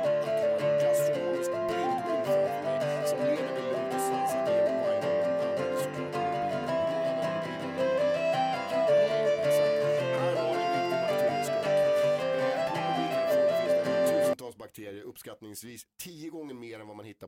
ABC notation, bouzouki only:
X:1
M:6/8
L:1/8
Q:3/8=109
K:C
V:1 name="Bouzouki" clef=bass
[A,,D,A,F] [A,,D,A,F] [A,,D,A,F] [A,,D,A,F] [A,,D,A,F] [A,,D,A,F] | [A,,F,CF] [A,,F,CF] [A,,F,CF] [A,,F,CF] [A,,F,CF] [A,,F,CF] | [G,,D,B,G] [G,,D,B,G] [G,,D,B,G] [G,,D,B,G] [G,,D,B,G] [G,,D,B,G] | [G,,E,CG] [G,,E,CG] [G,,E,CG] [G,,E,CG] [G,,E,CG] [G,,E,CG] |
[A,,F,CG] [A,,F,CG] [A,,F,CG] [A,,F,CG] [A,,F,CG] [A,,F,CG] | [G,,D,CF] [G,,D,CF] [G,,D,CF] [G,,D,B,F] [G,,D,B,F] [G,,D,B,F] | [G,,E,CE] [G,,E,CE] [G,,E,CE] [G,,E,CE] [G,,E,CE] [G,,E,CE] | [G,,E,CE] [G,,E,CE] [G,,E,CE] [G,,E,CE] [G,,E,CE] [G,,E,CE] |
[A,,D,A,F] [A,,D,A,F] [A,,D,A,F] [A,,D,A,F] [A,,D,A,F] [A,,D,A,F] | [C,F,A,F] [C,F,A,F] [C,F,A,F] [C,F,A,F] [C,F,A,F] [C,F,A,F] | [G,,D,B,G] [G,,D,B,G] [G,,D,B,G] [G,,D,B,G] [G,,D,B,G] [G,,D,B,G] | [G,,E,CG] [G,,E,CG] [G,,E,CG] [G,,E,CG] [G,,E,CG] [G,,E,CG] |
[A,,F,CG] [A,,F,CG] [A,,F,CG] [A,,F,CG] [A,,F,CG] [A,,F,CG] |]